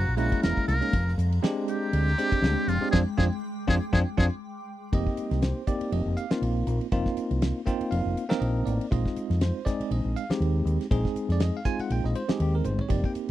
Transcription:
Already playing: ambient pad G#3 A#5, muted trumpet F#4
0.07 fingered electric bass A#1
0.17 tine electric piano G#3 A#3 C#4 E4, muted trumpet F#4, hi-hat pedal, ride
0.32 kick, ride
0.42 fingered electric bass E1, muted trumpet A#4, snare, ride
0.57 muted fingered electric bass stroke, kick
0.68 fingered electric bass C2, muted trumpet A#4, snare, hi-hat pedal, ride
0.81 tine electric piano G#3 A#3 C#4 D#4, muted fingered electric bass stroke, ride
0.93 fingered electric bass F1, ambient pad G5 D6, kick, ride
1.08 snare
1.18 fingered electric bass F2, hi-hat pedal, ride
1.32 ride
1.43 tine electric piano G#3 C4 D4 G4, snare, ride
1.68 muted trumpet G4, hi-hat pedal, ride
1.93 fingered electric bass D2, ride
2.08 snare
2.18 tine electric piano G#3 C4 D4 G4, hi-hat pedal, ride
2.32 muted fingered electric bass stroke, kick, ride
2.42 fingered electric bass D2, snare, ride
2.56 muted fingered electric bass stroke
2.67 fingered electric bass F1, muted trumpet F4, snare, hi-hat pedal, ride
2.81 tine electric piano G#3 C4 D4 G4, muted fingered electric bass stroke, snare
2.91 fingered electric bass F2, tine electric piano C4 D4 F4, muted trumpet G#4, kick, snare
3.17 fingered electric bass F2, tine electric piano C4 D4 F4, muted trumpet G#4, kick, snare
3.67 fingered electric bass F2, tine electric piano C4 D4 F4, muted trumpet G#4, kick, snare
3.93 fingered electric bass F2, tine electric piano C4 D4 F4, muted trumpet G#4, kick, snare
4.17 fingered electric bass F2, tine electric piano C4 D4 F4, muted trumpet G#4, kick, snare
4.92 fingered electric bass F1, tine electric piano A#3 C4 D#4 G4 D#5, kick, ride
5.07 kick
5.17 muted fingered electric bass stroke, hi-hat pedal, ride
5.31 fingered electric bass C2, snare, ride
5.42 tine electric piano C5, snare, ride
5.67 tine electric piano A#3 C4 D#4 G4 D5, kick, hi-hat pedal, ride
5.81 muted fingered electric bass stroke, ride
5.92 fingered electric bass F1, tine electric piano D#5, ride
6.05 fingered electric bass F1
6.17 tine electric piano F5, hi-hat pedal, ride
6.30 tine electric piano A#3 C4 D#4 F4, muted fingered electric bass stroke, snare, ride
6.42 fingered electric bass A#1, ride
6.67 fingered electric bass A#1, hi-hat pedal, ride
6.81 ride
6.92 fingered electric bass F1, tine electric piano A#3 C4 D#4 F4, kick, ride
7.06 kick, snare
7.17 muted fingered electric bass stroke, hi-hat pedal, ride
7.31 fingered electric bass C2, ride
7.42 snare, ride
7.66 tine electric piano A#3 C4 D#4 F4 G5, kick, snare, hi-hat pedal, ride
7.80 muted fingered electric bass stroke, ride
7.91 fingered electric bass F1, tine electric piano F5, ride
8.05 fingered electric bass F1
8.17 hi-hat pedal, ride
8.29 tine electric piano A#3 C4 D#4 A#4, muted fingered electric bass stroke, snare, ride
8.40 fingered electric bass A#1, tine electric piano D#5, ride
8.66 fingered electric bass A1, tine electric piano D5, hi-hat pedal, ride
8.81 ride
8.91 fingered electric bass A#1, tine electric piano G#3 C4 D#4 F4 D#5, kick, ride
9.06 kick, snare
9.16 muted fingered electric bass stroke, hi-hat pedal, ride
9.30 fingered electric bass F2, snare, ride
9.41 tine electric piano C5, snare, ride
9.65 tine electric piano G#3 C4 D#4 G#4 D5, kick, snare, hi-hat pedal, ride
9.80 muted fingered electric bass stroke, ride
9.91 fingered electric bass A#1, tine electric piano D#5, ride
10.04 fingered electric bass A#1
10.16 tine electric piano F5, hi-hat pedal, ride
10.29 tine electric piano G#3 C4 D#4 G4, muted fingered electric bass stroke, snare, ride
10.40 fingered electric bass D#2, ride
10.65 fingered electric bass D#2, hi-hat pedal, ride
10.81 snare, ride
10.91 fingered electric bass A#1, tine electric piano G#3 C4 D#4 G#4, kick, ride
11.05 kick, snare
11.15 muted fingered electric bass stroke, hi-hat pedal, ride
11.29 fingered electric bass F2, tine electric piano D5, snare, ride
11.40 tine electric piano D#5, snare, ride
11.57 tine electric piano F5
11.65 tine electric piano G#3 C4 D#4 F4 G#5, kick, snare, hi-hat pedal, ride
11.79 tine electric piano F#5, muted fingered electric bass stroke, ride
11.90 fingered electric bass A#1, tine electric piano G5, ride
12.04 fingered electric bass A#1, tine electric piano D#5, snare
12.15 tine electric piano C5, hi-hat pedal, ride
12.28 tine electric piano G#3 C4 D#4 G4 G#4, muted fingered electric bass stroke, snare, ride
12.40 fingered electric bass D#2, tine electric piano G4, ride
12.55 tine electric piano A#4
12.65 fingered electric bass G1, tine electric piano C5, hi-hat pedal, high tom
12.79 tine electric piano C#5, floor tom
12.89 fingered electric bass F1, tine electric piano A#3 C4 D#4 G4 D5, kick, ride
13.04 tine electric piano G5, kick
13.15 muted fingered electric bass stroke, hi-hat pedal, ride

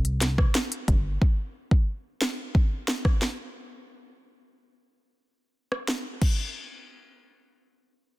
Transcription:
Already playing: analog synth bass C2
0.05 closed hi-hat
0.21 snare, closed hi-hat
0.38 kick, cross-stick
0.55 snare, closed hi-hat
0.72 closed hi-hat
0.88 analog synth bass G1, kick, closed hi-hat
1.22 kick
1.71 kick
2.21 snare
2.55 kick
2.88 snare
3.05 kick, cross-stick
3.22 snare
5.72 cross-stick
5.88 snare
6.22 kick, crash

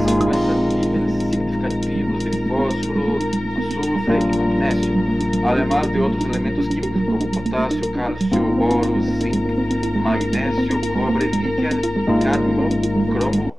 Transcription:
Already playing: fingered electric bass G#1, string section G#4 G#5
0.07 tine electric piano G#3 A#3 D#4 F4, synth arpeggio sound A#3, open hi-hat, cabasa
0.20 synth arpeggio sound D#4, closed hi-hat, high conga, cabasa, high woodblock
0.31 fingered electric bass A#1, tine electric piano G#3 C4 D#4 F4, synth arpeggio sound G#3, string section A#4 A#5, closed hi-hat, crash
0.45 synth arpeggio sound A#3
0.58 synth arpeggio sound C4
0.70 synth arpeggio sound C4, closed hi-hat
0.83 synth arpeggio sound F4, closed hi-hat
0.96 synth arpeggio sound G#3
1.08 synth arpeggio sound A#3
1.20 synth arpeggio sound D#4, closed hi-hat
1.33 synth arpeggio sound G#3, closed hi-hat
1.45 synth arpeggio sound A#3
1.58 synth arpeggio sound C4
1.71 synth arpeggio sound C4, closed hi-hat
1.83 synth arpeggio sound F4, closed hi-hat
1.95 synth arpeggio sound G#3
2.08 synth arpeggio sound A#3
2.20 synth arpeggio sound D#4, closed hi-hat
2.33 synth arpeggio sound G#3, closed hi-hat
2.46 synth arpeggio sound A#3
2.58 synth arpeggio sound C4
2.70 synth arpeggio sound C4, closed hi-hat
2.83 synth arpeggio sound F4, closed hi-hat
2.95 synth arpeggio sound G#3
3.07 synth arpeggio sound A#3
3.20 synth arpeggio sound D#4, closed hi-hat
3.33 synth arpeggio sound G#3, closed hi-hat
3.45 synth arpeggio sound A#3
3.58 synth arpeggio sound C4
3.70 synth arpeggio sound C4, closed hi-hat
3.83 synth arpeggio sound F4, closed hi-hat
3.95 synth arpeggio sound G#3
4.07 fingered electric bass A#1, tine electric piano G3 A#3 D4 F4, synth arpeggio sound A#3
4.20 synth arpeggio sound D#4, closed hi-hat
4.33 synth arpeggio sound G3, closed hi-hat
4.45 synth arpeggio sound A#3
4.58 synth arpeggio sound D4
4.70 synth arpeggio sound D4, closed hi-hat
4.83 synth arpeggio sound G4, closed hi-hat
4.95 synth arpeggio sound G3
5.07 synth arpeggio sound A#3
5.20 synth arpeggio sound D#4, closed hi-hat
5.33 synth arpeggio sound G3, closed hi-hat
5.45 synth arpeggio sound A#3
5.58 synth arpeggio sound D4
5.70 synth arpeggio sound D4, closed hi-hat
5.83 synth arpeggio sound G4, closed hi-hat
5.95 synth arpeggio sound G3
6.07 synth arpeggio sound A#3
6.20 synth arpeggio sound D#4, closed hi-hat
6.33 synth arpeggio sound G3, closed hi-hat
6.45 synth arpeggio sound A#3
6.58 synth arpeggio sound D4
6.70 synth arpeggio sound D4, closed hi-hat
6.83 synth arpeggio sound G4, closed hi-hat
6.95 synth arpeggio sound G3
7.08 synth arpeggio sound A#3
7.21 synth arpeggio sound D#4, closed hi-hat
7.33 synth arpeggio sound G3, closed hi-hat
7.46 synth arpeggio sound A#3, closed hi-hat
7.58 synth arpeggio sound A#3
7.71 synth arpeggio sound D#4, closed hi-hat
7.83 synth arpeggio sound A#4, closed hi-hat
7.95 synth arpeggio sound D4
8.08 synth arpeggio sound D#4
8.21 synth arpeggio sound G3, closed hi-hat
8.32 fingered electric bass G#1, synth arpeggio sound G#3, tine electric piano A#3 C4 D#4 F4, string section A#4 A#5, closed hi-hat
8.46 synth arpeggio sound C4
8.58 synth arpeggio sound C4
8.71 synth arpeggio sound C4, closed hi-hat
8.83 synth arpeggio sound F4, closed hi-hat
8.96 synth arpeggio sound G#3
9.08 synth arpeggio sound A#3
9.21 synth arpeggio sound D#4, closed hi-hat
9.33 synth arpeggio sound G#3, closed hi-hat
9.46 synth arpeggio sound C4
9.58 synth arpeggio sound C4
9.71 synth arpeggio sound C4, closed hi-hat
9.83 synth arpeggio sound F4, closed hi-hat
9.95 synth arpeggio sound G#3
10.08 synth arpeggio sound A#3
10.20 synth arpeggio sound D#4, closed hi-hat
10.33 synth arpeggio sound G#3, closed hi-hat
10.46 synth arpeggio sound C4
10.58 synth arpeggio sound C4
10.70 synth arpeggio sound C4, closed hi-hat
10.83 synth arpeggio sound F4, closed hi-hat
10.95 synth arpeggio sound G#3
11.08 synth arpeggio sound A#3
11.21 synth arpeggio sound D#4, closed hi-hat
11.33 synth arpeggio sound G#3, closed hi-hat
11.45 synth arpeggio sound C4
11.58 synth arpeggio sound C4
11.71 synth arpeggio sound C4, closed hi-hat
11.83 synth arpeggio sound F4, closed hi-hat
11.96 synth arpeggio sound G#3
12.07 fingered electric bass G#1, tine electric piano G#3 A#3 D#4 F4, synth arpeggio sound A#3
12.21 synth arpeggio sound D#4, closed hi-hat
12.33 synth arpeggio sound G#3, closed hi-hat
12.46 synth arpeggio sound C#4
12.58 synth arpeggio sound C#4
12.71 synth arpeggio sound C#4, closed hi-hat
12.83 synth arpeggio sound F4, closed hi-hat
12.96 synth arpeggio sound G#3
13.08 synth arpeggio sound A#3
13.21 synth arpeggio sound D#4, closed hi-hat
13.33 synth arpeggio sound G#3, closed hi-hat
13.45 synth arpeggio sound C#4

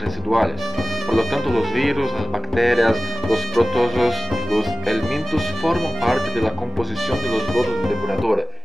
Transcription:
0.04 hurdy-gurdy C3 G3, frame drum
0.42 frame drum
0.57 melodica D5, fiddle D5, frame drum
0.75 melodica D#5, fiddle D#5, frame drum
0.96 frame drum
1.01 melodica D5, fiddle D5
1.09 melodica D#5, fiddle D#5
1.13 frame drum
1.37 melodica C5, fiddle C5
1.46 melodica A#4, fiddle A#4, frame drum
1.62 melodica A4, fiddle A4
1.66 frame drum
1.77 melodica C5
1.82 melodica A#4, fiddle A#4, frame drum
2.00 melodica C5, fiddle C5, frame drum
2.18 frame drum
2.53 frame drum
2.70 melodica D5, fiddle D5, frame drum
2.88 melodica D#5, fiddle D#5, frame drum
3.06 frame drum
3.14 melodica D5, fiddle D5
3.23 melodica D#5, frame drum
3.27 fiddle D#5
3.42 frame drum
3.51 melodica D5, fiddle D5
3.60 melodica C5, fiddle C5, frame drum
3.74 melodica D#5, fiddle D#5 F5, frame drum
3.94 melodica F5, fiddle F5, frame drum
4.09 melodica D#5 F5, fiddle D#5
4.29 hurdy-gurdy C3 G3, melodica C5, fiddle C5, frame drum
4.46 melodica D#5, fiddle D#5
4.64 melodica F5, fiddle F5, frame drum
4.81 melodica D#5, fiddle D#5
4.86 frame drum
4.98 melodica D5, fiddle D5
5.03 frame drum
5.20 melodica D#5, frame drum
5.27 fiddle D#5
5.36 melodica D#5, fiddle D#5, frame drum
5.52 melodica D5, fiddle D5
5.70 melodica D#5, fiddle D#5, frame drum
5.91 melodica F5, frame drum
6.00 fiddle F5
6.06 melodica D5, fiddle D5, frame drum
6.24 melodica D#5, fiddle D#5, frame drum
6.42 frame drum
6.77 frame drum
6.96 melodica D5, fiddle D5, frame drum
7.12 melodica D#5, fiddle D#5, frame drum
7.30 frame drum
7.39 melodica D5, fiddle D5
7.48 melodica D#5, fiddle D#5, frame drum
7.66 fiddle A#4, melodica A#4, frame drum
7.83 melodica C5, fiddle C5, frame drum
8.18 frame drum

